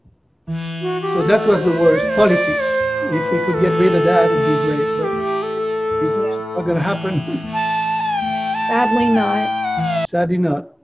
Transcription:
0.47 3.57 E3 soft
0.81 1.00 F#4 medium
0.96 1.67 F#4 soft
1.02 1.22 G4 medium
1.20 1.36 A4 medium
1.25 2.02 A3 soft
1.36 1.52 A4 medium
1.51 1.61 C5 medium
1.61 1.80 B4 medium
1.61 1.66 C5 soft
1.61 2.22 C5 medium
1.78 1.94 C5 medium
1.92 2.11 D5 medium
2.02 4.35 A3 soft
2.09 2.27 C5 medium
2.23 2.42 C5 soft
2.28 2.61 D5 medium
2.42 2.74 D5 medium
2.60 3.14 C5 medium
2.73 3.28 C5 medium
2.80 5.90 A2 soft
3.13 3.55 B4 medium
3.27 3.68 B4 medium
3.54 6.67 E3 soft
3.54 5.05 A4 medium
3.67 5.20 A4 medium
4.35 5.12 A3 soft
5.03 5.44 G4 medium
5.12 7.43 A3 soft
5.17 5.58 G4 soft
5.43 6.61 A4 medium
5.57 6.71 A4 soft
5.90 8.99 A2 soft
6.67 9.76 E3 soft
7.43 8.22 A3 soft
7.54 8.02 A5 medium
7.68 8.16 A5 medium
8.01 8.20 G#5 medium
8.15 8.70 G5 medium
8.20 10.05 A3 soft
8.20 8.56 G5 medium
8.54 9.16 A5 medium
8.68 9.31 A5 medium
8.99 10.05 A2 soft
9.15 9.66 G5 medium
9.29 9.81 G5 medium
9.64 9.81 F#5 medium
9.76 10.05 E3 medium
9.76 9.99 F5 medium
9.85 9.94 F#5 soft
9.94 10.05 E5 medium
9.99 10.05 E5 medium

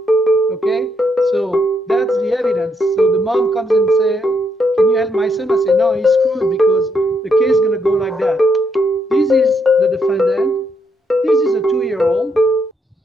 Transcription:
0.08 0.18 A4 medium
0.26 0.46 A4 medium
0.63 0.82 G4 medium
0.99 1.09 B4 medium
1.17 1.37 B4 medium
1.53 1.73 G4 medium
1.90 1.99 G4 medium
2.09 2.28 B4 medium
2.44 2.63 B4 medium
2.81 2.90 G4 medium
2.98 3.17 A4 medium
3.34 3.53 G4 medium
3.70 3.80 A4 medium
3.88 4.07 A4 medium
4.24 4.43 G4 medium
4.60 4.70 B4 medium
4.78 4.97 A4 medium
5.14 5.34 G4 medium
5.50 5.60 G4 medium
5.68 5.88 C5 medium
6.04 6.24 C5 medium
6.41 6.51 G4 medium
6.60 6.79 A4 medium
6.95 7.15 G4 medium
7.31 7.41 A4 medium
7.50 7.69 A4 medium
7.86 8.05 G4 medium
8.22 8.31 B4 medium
8.39 8.59 A4 medium
8.75 8.95 G4 medium
9.11 9.21 G4 medium
9.30 9.49 C5 medium
9.66 9.85 C5 medium
10.02 10.12 G4 medium
10.20 10.29 B4 medium
10.38 10.57 G4 medium
11.10 11.20 B4 medium
11.28 11.38 A4 medium
11.46 11.56 G4 medium
11.64 11.84 G4 medium
12.00 12.19 B4 medium
12.36 12.56 A4 medium

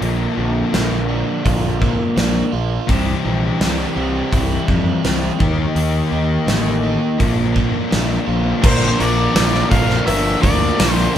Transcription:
0.00 0.26 A#1 medium
0.00 2.50 A#2 medium
0.00 1.81 A#2 medium
0.00 2.51 D3 medium
0.00 2.51 A#3 medium
0.00 2.52 D4 medium
0.00 2.52 F4 medium
0.00 open hi-hat soft
0.37 0.62 A#1 medium
0.37 2.17 D3 medium
0.73 1.22 A#1 medium
0.73 1.79 A#3 medium
0.73 snare medium
0.73 open hi-hat soft
1.08 2.15 D4 medium
1.45 1.94 A#1 medium
1.45 2.51 F4 medium
1.45 kick medium
1.45 open hi-hat soft
1.80 2.89 A#3 medium
1.80 kick medium
2.16 2.41 A#1 medium
2.16 2.88 D4 medium
2.16 snare medium
2.16 open hi-hat soft
2.52 2.77 A#1 medium
2.52 2.89 F4 medium
2.87 3.13 C2 medium
2.87 5.37 C3 medium
2.87 5.38 E3 medium
2.87 5.38 G3 medium
2.87 5.38 C4 medium
2.87 5.38 G4 medium
2.87 kick medium
2.87 open hi-hat soft
3.25 3.50 A#1 medium
3.25 5.04 E3 medium
3.60 3.85 C2 medium
3.60 4.67 G3 medium
3.60 snare loud
3.60 open hi-hat soft
3.96 4.21 C2 medium
3.96 5.03 C4 medium
4.32 4.57 C2 medium
4.32 5.40 E4 medium
4.32 kick medium
4.32 open hi-hat soft
4.68 4.93 F2 medium
4.68 5.40 G3 medium
4.68 kick medium
5.04 5.29 C2 medium
5.04 5.40 C4 medium
5.04 snare medium
5.04 open hi-hat soft
5.39 5.65 D#2 medium
5.39 7.17 D#3 medium
5.39 7.18 A#3 medium
5.39 7.18 D#4 medium
5.39 7.18 G4 medium
5.39 kick medium
5.75 6.00 D#2 medium
5.75 6.11 D#3 medium
5.75 open hi-hat soft
6.12 6.36 D#2 medium
6.12 7.20 D#3 medium
6.47 6.96 A1 medium
6.47 7.20 A#3 medium
6.47 snare loud
6.47 open hi-hat soft
6.83 7.20 D#4 medium
7.18 7.69 A#1 medium
7.18 8.61 A#2 medium
7.18 8.61 D3 medium
7.18 8.61 A#3 medium
7.18 8.62 D4 medium
7.18 8.62 F4 medium
7.18 kick medium
7.18 open hi-hat soft
7.54 8.62 A#3 medium
7.54 kick medium
7.90 8.17 A#1 medium
7.90 8.62 D4 medium
7.90 snare medium
7.90 open hi-hat soft
8.26 8.52 A#1 medium
8.26 8.62 F4 medium
8.34 8.58 B3 medium
8.34 8.59 C4 medium
8.41 8.61 D4 medium
8.41 8.62 E4 medium
8.46 8.63 F4 medium
8.46 8.65 G4 medium
8.51 8.66 A4 medium
8.51 8.67 B4 medium
8.57 8.69 C5 medium
8.57 8.70 D5 medium
8.62 8.91 A#1 medium
8.62 8.97 A#2 medium
8.62 8.97 D3 medium
8.62 8.98 F3 loud
8.62 11.17 F3 medium
8.62 8.98 A#3 loud
8.62 8.99 D4 loud
8.62 11.17 D4 medium
8.62 9.01 F4 loud
8.62 8.99 A#4 loud
8.62 11.17 A#4 medium
8.62 8.72 E5 medium
8.62 kick loud
8.62 crash loud
8.62 cowbell medium
8.66 9.02 C5 medium
8.97 9.27 A#1 medium
8.97 9.33 A#2 medium
8.97 9.33 D3 medium
8.97 9.34 F3 medium
8.97 9.34 A#3 medium
8.97 9.35 D4 medium
8.97 9.36 F4 medium
8.97 9.35 A#4 medium
8.97 9.70 D5 medium
8.97 open hi-hat medium
9.34 9.62 A#1 medium
9.34 9.69 A#2 medium
9.34 9.69 D3 medium
9.34 9.70 F3 medium
9.34 9.70 A#3 medium
9.34 9.70 D4 loud
9.34 9.71 F4 medium
9.34 9.71 A#4 medium
9.34 snare loud
9.34 open hi-hat medium
9.34 cowbell medium
9.54 snare soft
9.70 9.98 A#1 medium
9.70 10.04 A#2 loud
9.70 10.04 D3 medium
9.70 10.04 F3 medium
9.70 10.05 A#3 loud
9.70 10.05 D4 loud
9.70 10.08 F4 loud
9.70 10.06 A#4 loud
9.70 10.06 F5 medium
9.70 kick medium
9.70 open hi-hat medium
9.90 snare soft
10.05 10.34 G1 medium
10.05 10.39 A#2 medium
10.05 10.40 D3 medium
10.05 10.40 F3 medium
10.05 10.41 A#3 medium
10.05 10.41 D4 medium
10.05 10.42 F4 medium
10.05 10.42 A#4 medium
10.05 10.41 E5 medium
10.05 open hi-hat medium
10.05 cowbell loud
10.41 10.70 D2 medium
10.41 10.76 A#2 medium
10.41 10.76 D3 medium
10.41 10.77 F3 medium
10.41 10.78 A#3 medium
10.41 10.77 D4 medium
10.41 10.79 F4 medium
10.41 10.78 A#4 medium
10.41 10.93 D5 medium
10.41 kick medium
10.41 open hi-hat medium
10.77 11.06 A#1 medium
10.77 11.13 A#2 medium
10.77 11.13 D3 medium
10.77 11.13 F3 medium
10.77 11.14 A#3 medium
10.77 11.14 D4 loud
10.77 11.14 F4 loud
10.77 11.15 A#4 loud
10.77 snare loud
10.77 open hi-hat medium
10.77 cowbell medium
10.93 11.10 C5 medium
11.14 11.17 A#2 medium
11.14 11.17 D3 medium

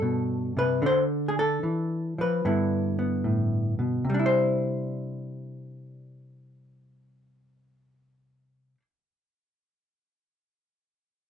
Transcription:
0.00 0.81 G2 medium
0.00 0.56 B2 medium
0.00 0.60 D4 medium
0.00 0.58 A4 medium
0.57 0.83 C3 medium
0.57 0.84 B4 medium
0.82 1.63 D3 medium
0.82 2.40 D4 soft
0.86 1.02 C5 medium
1.28 1.38 G#4 medium
1.39 2.18 A4 medium
1.63 2.18 E3 medium
2.18 2.44 F3 medium
2.18 4.05 B4 medium
2.45 4.01 G2 medium
2.45 4.09 D3 soft
2.45 2.98 B3 soft
2.45 4.02 E4 soft
2.99 4.01 B3 soft
3.24 3.78 A2 medium
3.79 4.04 B2 medium
4.05 8.75 C3 medium
4.10 8.77 G3 medium
4.14 8.80 D4 medium
4.19 8.82 E4 medium
4.26 8.81 C5 medium

